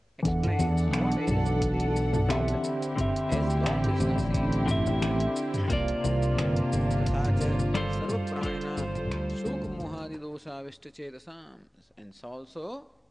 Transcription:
0.23 0.47 E2 medium
0.23 2.25 E3 medium
0.23 2.61 E3 medium
0.23 2.25 D4 medium
0.23 2.61 D4 medium
0.23 2.61 A4 medium
0.23 2.26 A4 medium
0.23 2.62 F#5 medium
0.23 kick loud
0.23 closed hi-hat medium
0.23 shaker soft
0.28 2.27 F#5 medium
0.43 closed hi-hat soft
0.43 mid tom medium
0.59 0.93 E2 loud
0.59 high conga medium
0.59 shaker medium
0.78 shaker soft
0.93 1.15 B1 medium
0.93 finger snap medium
0.93 closed hi-hat medium
0.93 shaker soft
1.12 closed hi-hat soft
1.27 2.53 B1 medium
1.27 mid tom medium
1.27 shaker medium
1.45 high conga medium
1.45 shaker soft
1.62 kick loud
1.62 closed hi-hat medium
1.62 shaker soft
1.80 closed hi-hat soft
1.96 shaker medium
2.13 mid tom medium
2.13 low conga medium
2.13 shaker soft
2.29 2.93 D3 medium
2.29 2.94 C4 medium
2.29 2.94 G4 medium
2.29 2.95 E5 medium
2.29 finger snap medium
2.29 closed hi-hat medium
2.29 high conga medium
2.29 shaker soft
2.48 closed hi-hat soft
2.64 5.68 D3 medium
2.64 5.68 C4 medium
2.64 5.68 E4 medium
2.64 5.68 G4 medium
2.64 shaker medium
2.82 closed hi-hat soft
2.82 shaker soft
2.95 4.63 D3 medium
2.95 4.64 C4 medium
2.95 4.65 G4 medium
2.95 kick loud
2.95 closed hi-hat medium
2.95 mid tom medium
2.95 shaker soft
3.01 4.66 E5 loud
3.16 closed hi-hat soft
3.32 3.66 D2 medium
3.32 high conga medium
3.32 shaker medium
3.50 shaker soft
3.66 3.87 A1 medium
3.66 finger snap loud
3.66 closed hi-hat medium
3.66 shaker soft
3.84 closed hi-hat soft
3.84 mid tom medium
4.00 5.26 A1 loud
4.00 shaker medium
4.18 kick loud
4.18 high conga medium
4.18 shaker soft
4.34 kick loud
4.34 closed hi-hat medium
4.34 shaker soft
4.53 closed hi-hat soft
4.66 5.65 D3 medium
4.66 5.66 C4 medium
4.66 5.67 G4 medium
4.66 kick medium
4.66 mid tom medium
4.66 shaker medium
4.71 5.68 E5 medium
4.86 low conga medium
4.86 shaker soft
5.02 finger snap loud
5.02 closed hi-hat medium
5.02 high conga medium
5.02 shaker soft
5.20 closed hi-hat soft
5.36 shaker medium
5.54 closed hi-hat soft
5.54 mid tom medium
5.54 shaker soft
5.68 5.92 C2 medium
5.68 7.70 C3 medium
5.68 8.07 C3 medium
5.68 7.71 A#3 medium
5.68 8.07 A#3 medium
5.68 8.07 D4 medium
5.68 11.12 F4 medium
5.68 7.72 F4 medium
5.68 kick loud
5.68 closed hi-hat medium
5.68 shaker soft
5.73 7.72 D5 medium
5.88 closed hi-hat soft
6.04 6.39 C2 medium
6.04 high conga medium
6.04 shaker medium
6.23 shaker soft
6.39 6.60 G1 medium
6.39 finger snap medium
6.39 closed hi-hat medium
6.39 mid tom medium
6.39 shaker soft
6.56 closed hi-hat soft
6.73 7.99 G1 medium
6.73 shaker medium
6.91 high conga medium
6.91 shaker soft
7.06 kick loud
7.06 closed hi-hat medium
7.06 shaker soft
7.25 closed hi-hat soft
7.25 mid tom medium
7.41 shaker medium
7.59 low conga medium
7.59 shaker soft
7.74 8.39 G3 medium
7.74 8.39 F4 medium
7.74 8.40 A4 medium
7.74 8.40 C5 loud
7.74 finger snap medium
7.74 closed hi-hat medium
7.74 high conga medium
7.74 shaker soft
7.93 closed hi-hat soft
8.09 11.13 G3 medium
8.09 11.13 A4 medium
8.09 11.13 C5 medium
8.09 mid tom medium
8.09 shaker medium
8.27 closed hi-hat soft
8.27 shaker soft
8.41 10.09 G3 medium
8.41 10.10 F4 medium
8.41 10.11 A4 medium
8.41 kick loud
8.41 closed hi-hat medium
8.41 shaker soft
8.47 10.11 C5 loud
8.61 closed hi-hat soft
8.77 9.12 G1 loud
8.77 high conga loud
8.77 shaker medium
8.95 closed hi-hat soft
8.95 mid tom medium
8.95 shaker soft
9.11 9.33 D2 medium
9.11 finger snap medium
9.11 closed hi-hat medium
9.11 shaker soft
9.30 closed hi-hat soft
9.46 10.14 D2 loud
9.46 shaker medium
9.63 kick loud
9.63 high conga medium
9.63 shaker soft
9.80 kick loud
9.80 closed hi-hat medium
9.80 mid tom medium
9.80 shaker soft
9.98 closed hi-hat soft
10.14 11.06 G2 medium
10.14 kick medium
10.14 shaker medium
10.32 low conga medium
10.32 shaker soft
10.47 10.78 G3 medium
10.47 10.78 F4 medium
10.47 10.79 A4 medium
10.47 10.79 C5 loud
10.47 finger snap medium
10.47 closed hi-hat medium
10.47 high conga medium
10.47 shaker soft
10.65 closed hi-hat soft
10.65 mid tom medium
10.81 11.12 G3 medium
10.81 11.12 F4 medium
10.81 11.12 A4 medium
10.81 11.13 B4 medium
10.81 shaker medium
10.99 closed hi-hat soft
10.99 shaker soft

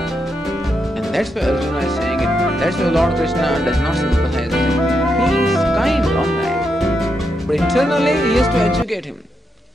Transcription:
0.00 0.60 E1 medium
0.00 0.44 E3 medium
0.00 0.25 A#3 medium
0.00 0.26 D4 medium
0.00 0.26 G4 medium
0.06 snare soft
0.11 0.33 C4 medium
0.26 snare soft
0.32 0.71 D4 medium
0.45 1.00 G3 medium
0.45 1.00 C#4 medium
0.45 kick soft
0.45 cross-stick soft
0.45 snare soft
0.63 0.82 A1 medium
0.63 1.39 A2 soft
0.63 kick medium
0.63 snare soft
0.70 1.25 A3 medium
0.83 1.37 E2 medium
0.83 snare soft
1.03 1.28 G3 soft
1.03 1.28 A#3 soft
1.03 1.28 C#4 medium
1.03 cross-stick medium
1.03 snare soft
1.22 kick soft
1.22 snare soft
1.41 2.15 D2 medium
1.41 2.17 D3 medium
1.41 1.66 G3 medium
1.41 1.66 C4 soft
1.41 1.67 F4 medium
1.41 2.91 G4 medium
1.41 kick medium
1.41 snare soft
1.45 1.73 C4 medium
1.61 cross-stick medium
1.61 snare soft
1.71 1.95 D4 medium
1.80 2.35 G3 soft
1.80 2.35 C4 soft
1.80 2.35 F4 medium
1.80 snare soft
1.96 2.24 E4 medium
1.96 kick soft
1.96 snare soft
2.18 2.55 A1 medium
2.18 2.93 A2 medium
2.18 kick medium
2.18 cross-stick medium
2.18 snare soft
2.23 2.50 F4 loud
2.38 2.74 G3 soft
2.38 2.74 C4 soft
2.38 2.74 F4 medium
2.38 snare soft
2.48 2.72 D4 medium
2.57 2.93 A1 medium
2.57 snare soft
2.74 3.32 F3 medium
2.74 3.01 D4 medium
2.74 kick soft
2.74 snare soft
2.78 3.32 B3 medium
2.96 3.69 G1 medium
2.96 3.71 G2 medium
2.96 3.36 F4 medium
2.96 4.50 A4 loud
2.96 kick medium
2.96 cross-stick medium
2.96 snare soft
3.15 snare soft
3.35 3.73 F3 medium
3.35 3.73 B3 medium
3.35 3.73 E4 medium
3.35 3.59 E4 medium
3.35 snare soft
3.54 4.32 D4 medium
3.54 kick soft
3.54 cross-stick medium
3.54 snare soft
3.73 4.09 D2 medium
3.73 4.48 D3 medium
3.73 kick medium
3.73 snare soft
3.92 4.47 F3 soft
3.92 4.47 B3 soft
3.92 4.47 E4 soft
3.92 snare soft
4.11 4.47 D2 loud
4.11 cross-stick medium
4.11 snare soft
4.31 kick soft
4.31 snare soft
4.50 5.23 C2 medium
4.50 5.25 C3 medium
4.50 4.86 E3 medium
4.50 4.86 B3 medium
4.50 4.86 D4 medium
4.50 4.80 D4 medium
4.50 5.77 B4 loud
4.50 kick medium
4.50 snare soft
4.69 cross-stick medium
4.69 snare soft
4.79 5.06 E4 medium
4.88 5.43 E3 soft
4.88 5.44 B3 medium
4.88 5.44 D4 medium
4.88 snare soft
5.04 5.32 F4 loud
5.04 kick soft
5.04 snare soft
5.26 5.62 G2 medium
5.26 6.02 G2 medium
5.26 5.57 G4 loud
5.26 kick medium
5.26 cross-stick medium
5.26 snare soft
5.46 5.81 E3 medium
5.46 5.82 B3 medium
5.46 5.82 D4 medium
5.46 snare soft
5.55 5.80 E4 loud
5.65 6.01 B1 loud
5.65 snare soft
5.81 6.39 A#3 medium
5.81 6.39 D4 medium
5.81 6.07 E4 medium
5.81 kick soft
5.81 snare soft
5.85 6.39 G4 medium
6.03 6.77 E2 medium
6.03 6.79 E3 medium
6.03 6.47 G4 loud
6.03 6.77 A#4 medium
6.03 kick medium
6.03 cross-stick medium
6.03 snare soft
6.23 snare soft
6.42 6.68 A#3 soft
6.42 6.68 D4 medium
6.42 6.67 F4 medium
6.42 6.68 G4 medium
6.42 snare soft
6.61 7.13 E4 medium
6.61 kick soft
6.61 cross-stick soft
6.61 snare soft
6.80 7.17 A1 loud
6.80 7.56 A2 medium
6.80 6.92 G3 medium
6.80 6.92 C#4 medium
6.80 6.92 F4 medium
6.80 7.38 B4 medium
6.80 kick medium
6.80 snare soft
7.00 7.54 G3 medium
7.00 7.55 C#4 soft
7.00 7.55 F4 medium
7.00 snare soft
7.19 7.55 E2 medium
7.19 cross-stick medium
7.19 snare soft
7.39 kick soft
7.39 snare soft
7.57 8.31 D2 medium
7.57 8.33 D3 medium
7.57 7.93 F3 medium
7.57 7.93 C4 medium
7.57 7.94 E4 medium
7.57 7.88 F4 medium
7.57 8.82 A4 loud
7.57 8.82 C5 medium
7.57 8.82 E5 medium
7.57 8.82 D6 medium
7.57 kick medium
7.57 snare soft
7.77 cross-stick medium
7.77 snare soft
7.87 8.15 A4 medium
7.96 8.34 F3 soft
7.96 8.35 C4 medium
7.96 8.35 E4 soft
7.96 snare soft
8.13 8.41 G4 medium
8.13 kick soft
8.13 snare soft
8.34 8.71 A1 medium
8.34 8.82 A2 medium
8.34 kick medium
8.34 cross-stick medium
8.34 snare soft
8.40 8.76 F4 loud
8.53 8.82 F3 medium
8.53 8.82 C4 soft
8.53 8.82 E4 medium
8.53 snare soft
8.73 8.82 A1 medium
8.73 snare soft
8.79 8.82 F4 medium

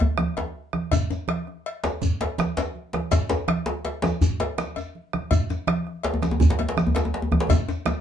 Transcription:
0.00 cowbell soft
0.00 djembe slap medium
0.00 djembe bass medium
0.18 bombo rim loud
0.18 high conga medium
0.18 djembe tone medium
0.37 cowbell soft
0.37 djembe slap medium
0.37 djembe tone medium
0.37 high conga soft
0.73 bombo rim medium
0.73 high conga medium
0.91 bombo rim soft
0.91 bombo low medium
0.91 cowbell medium
0.91 low conga medium
0.91 djembe bass medium
0.91 shekere medium
1.10 djembe slap medium
1.10 high conga soft
1.10 djembe tone medium
1.10 shekere soft
1.28 bombo rim loud
1.28 cowbell medium
1.28 high conga medium
1.47 bombo rim soft
1.47 djembe slap soft
1.66 cowbell medium
1.84 bombo rim medium
1.84 djembe slap medium
1.84 djembe slap soft
1.84 djembe tone medium
1.84 shekere soft
2.02 bombo low medium
2.02 high conga soft
2.02 low conga medium
2.02 djembe bass medium
2.02 shekere medium
2.21 bombo rim soft
2.21 cowbell medium
2.21 djembe slap medium
2.38 bombo rim medium
2.38 djembe slap medium
2.38 high conga medium
2.38 shekere soft
2.57 cowbell soft
2.57 djembe slap medium
2.57 djembe tone medium
2.57 shekere soft
2.75 high conga soft
2.93 bombo rim medium
2.93 djembe slap medium
2.93 high conga medium
3.11 bombo rim soft
3.11 bombo low medium
3.11 cowbell medium
3.11 djembe slap medium
3.11 low conga medium
3.11 djembe bass medium
3.11 shekere medium
3.29 djembe slap medium
3.29 djembe tone medium
3.29 high conga soft
3.29 shekere soft
3.48 bombo rim medium
3.48 cowbell medium
3.48 djembe slap soft
3.48 high conga medium
3.66 bombo rim soft
3.66 djembe slap medium
3.66 djembe slap soft
3.85 cowbell soft
3.85 djembe slap medium
4.02 bombo rim medium
4.02 djembe slap medium
4.02 djembe slap soft
4.02 high conga medium
4.02 djembe tone medium
4.02 shekere soft
4.21 bombo low medium
4.21 high conga soft
4.21 djembe bass medium
4.21 low conga medium
4.21 shekere medium
4.40 bombo rim soft
4.40 cowbell medium
4.40 djembe slap medium
4.58 bombo rim loud
4.58 djembe slap medium
4.58 high conga medium
4.58 shekere soft
4.76 cowbell soft
4.76 djembe tone medium
4.76 shekere soft
4.95 high conga soft
5.13 bombo rim medium
5.13 high conga medium
5.31 bombo rim soft
5.31 bombo low loud
5.31 cowbell medium
5.31 djembe bass medium
5.31 low conga medium
5.31 shekere medium
5.50 djembe slap medium
5.50 high conga soft
5.50 djembe tone medium
5.50 shekere soft
5.67 bombo rim loud
5.67 cowbell medium
5.67 high conga medium
5.87 bombo rim soft
5.87 djembe slap soft
6.03 cowbell medium
6.03 djembe slap loud
6.14 djembe tone medium
6.22 bombo rim medium
6.22 djembe slap medium
6.22 djembe slap soft
6.22 high conga medium
6.22 djembe tone medium
6.22 shekere soft
6.31 djembe tone medium
6.40 bombo low loud
6.40 high conga soft
6.40 low conga medium
6.40 djembe bass medium
6.40 shekere medium
6.50 djembe slap medium
6.59 bombo rim soft
6.59 cowbell medium
6.59 djembe slap medium
6.59 djembe tone medium
6.69 djembe slap medium
6.77 bombo rim loud
6.77 high conga medium
6.77 djembe tone medium
6.77 shekere soft
6.87 djembe bass medium
6.95 cowbell soft
6.95 djembe slap loud
6.95 djembe tone medium
6.95 shekere soft
7.05 djembe tone medium
7.14 djembe slap medium
7.14 high conga soft
7.22 djembe tone medium
7.32 bombo rim medium
7.32 high conga medium
7.32 djembe bass medium
7.40 djembe slap medium
7.49 bombo low loud
7.49 cowbell medium
7.49 high conga soft
7.49 djembe tone medium
7.49 low conga medium
7.49 djembe bass medium
7.49 shekere medium
7.69 djembe slap medium
7.69 djembe tone medium
7.69 shekere soft
7.86 bombo rim loud
7.86 cowbell soft
7.86 high conga medium
7.86 djembe tone loud
7.86 shekere soft

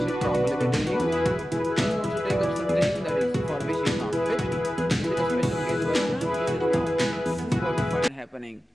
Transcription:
0.00 0.66 D4 medium
0.00 0.14 E4 medium
0.00 0.66 F#4 medium
0.00 0.66 B4 loud
0.08 closed hi-hat medium
0.21 0.31 F#4 medium
0.21 kick loud
0.21 closed hi-hat medium
0.34 0.45 B1 loud
0.34 0.53 F#4 medium
0.34 closed hi-hat medium
0.47 closed hi-hat medium
0.60 0.71 B2 loud
0.60 0.79 A4 medium
0.60 closed hi-hat soft
0.73 0.84 B1 loud
0.73 kick loud
0.73 snare loud
0.73 clap medium
0.73 closed hi-hat medium
0.87 1.00 D4 medium
0.87 1.05 F#4 medium
0.87 1.00 F#4 medium
0.87 0.98 B4 loud
0.87 closed hi-hat medium
0.99 1.30 E2 loud
0.99 1.41 E4 medium
0.99 1.41 G#4 medium
0.99 1.41 B4 loud
0.99 closed hi-hat medium
1.12 1.22 E4 medium
1.12 closed hi-hat medium
1.26 1.45 F#4 loud
1.26 kick loud
1.26 closed hi-hat medium
1.39 closed hi-hat medium
1.52 1.62 E1 loud
1.52 1.62 E4 medium
1.52 1.71 E4 medium
1.52 1.62 G#4 medium
1.52 1.62 B4 loud
1.52 closed hi-hat medium
1.65 1.95 E4 medium
1.65 1.95 G#4 medium
1.65 1.95 B4 medium
1.65 closed hi-hat soft
1.78 1.88 E1 loud
1.78 1.97 D4 medium
1.78 2.26 E5 loud
1.78 kick loud
1.78 snare loud
1.78 clap medium
1.78 closed hi-hat medium
1.91 closed hi-hat medium
2.04 2.14 E1 loud
2.04 2.75 E4 medium
2.04 2.23 E4 medium
2.04 2.75 G#4 medium
2.04 2.75 B4 medium
2.04 closed hi-hat medium
2.17 closed hi-hat medium
2.30 2.39 F#4 medium
2.30 3.10 D5 loud
2.30 kick loud
2.30 closed hi-hat medium
2.43 2.53 E1 loud
2.43 2.62 E4 medium
2.43 closed hi-hat medium
2.56 closed hi-hat medium
2.69 2.79 E2 medium
2.69 2.88 G#4 medium
2.69 closed hi-hat medium
2.82 2.92 E1 loud
2.82 kick loud
2.82 snare loud
2.82 clap medium
2.82 closed hi-hat medium
2.95 3.14 E4 medium
2.95 3.26 E4 medium
2.95 3.26 G#4 medium
2.95 3.26 B4 medium
2.95 closed hi-hat medium
3.08 3.18 E1 loud
3.08 3.36 B4 medium
3.08 closed hi-hat medium
3.21 3.31 B3 medium
3.21 closed hi-hat medium
3.34 3.45 E1 loud
3.34 3.55 E4 medium
3.34 3.53 F#4 loud
3.34 4.91 G#4 loud
3.34 3.55 G#4 medium
3.34 3.55 B4 medium
3.34 kick loud
3.34 closed hi-hat medium
3.48 closed hi-hat medium
3.60 3.71 E1 loud
3.60 3.79 E4 medium
3.60 3.71 E4 medium
3.60 3.71 G#4 medium
3.60 3.71 B4 medium
3.60 closed hi-hat medium
3.73 4.04 E4 medium
3.73 4.04 G#4 medium
3.73 4.04 B4 medium
3.73 closed hi-hat medium
3.86 3.97 E1 loud
3.86 4.06 D4 medium
3.86 kick loud
3.86 snare loud
3.86 clap medium
3.86 closed hi-hat medium
4.00 closed hi-hat medium
4.13 4.23 E1 loud
4.13 4.83 E4 loud
4.13 4.32 E4 medium
4.13 4.83 G#4 medium
4.13 4.83 B4 loud
4.13 closed hi-hat medium
4.26 closed hi-hat medium
4.39 4.48 F#4 medium
4.39 kick loud
4.39 closed hi-hat medium
4.52 4.62 E1 loud
4.52 4.71 E4 medium
4.52 closed hi-hat medium
4.65 closed hi-hat medium
4.78 4.88 E2 loud
4.78 4.97 G#4 medium
4.78 closed hi-hat medium
4.91 5.01 E1 loud
4.91 kick loud
4.91 snare loud
4.91 clap medium
4.91 closed hi-hat medium
5.04 5.34 E4 loud
5.04 5.23 E4 medium
5.04 5.34 G#4 medium
5.04 5.34 B4 loud
5.04 closed hi-hat medium
5.17 5.27 E1 loud
5.17 closed hi-hat medium
5.30 5.40 B3 medium
5.30 closed hi-hat medium
5.43 5.53 E1 loud
5.43 6.04 E4 medium
5.43 5.62 F#4 medium
5.43 6.04 G#4 medium
5.43 6.04 B4 loud
5.43 kick loud
5.43 closed hi-hat medium
5.43 crash loud
5.69 5.79 E1 loud
5.69 5.88 E4 medium
5.69 closed hi-hat medium
5.82 5.92 E1 medium
5.82 closed hi-hat soft
5.95 6.14 D4 medium
5.95 snare loud
5.95 clap medium
5.95 closed hi-hat medium
6.08 6.18 E1 loud
6.21 6.31 E1 loud
6.21 6.52 E4 loud
6.21 6.40 E4 medium
6.21 6.52 G#4 medium
6.21 6.52 B4 loud
6.21 closed hi-hat medium
6.34 closed hi-hat medium
6.47 6.58 E1 loud
6.47 6.57 F#4 medium
6.47 closed hi-hat medium
6.60 7.31 E4 medium
6.60 6.79 F#4 medium
6.60 7.31 G#4 medium
6.60 7.31 B4 loud
6.73 6.84 E2 loud
6.73 kick medium
6.73 closed hi-hat medium
6.87 7.06 G#4 medium
6.87 closed hi-hat medium
7.00 7.10 E1 loud
7.00 snare loud
7.00 clap medium
7.00 closed hi-hat medium
7.13 7.32 E4 medium
7.26 7.36 E2 loud
7.26 open hi-hat medium
7.38 7.48 B3 medium
7.38 closed hi-hat medium
7.52 7.62 E1 loud
7.52 8.08 E4 medium
7.52 7.71 F#4 loud
7.52 8.08 G#4 medium
7.52 8.08 B4 loud
7.52 kick loud
7.52 closed hi-hat medium
7.78 7.88 E1 loud
7.78 7.97 E4 medium
7.78 kick medium
7.78 closed hi-hat medium
7.91 8.01 E1 medium
7.91 closed hi-hat soft
8.04 8.08 D4 medium
8.04 snare loud
8.04 clap medium
8.04 closed hi-hat medium

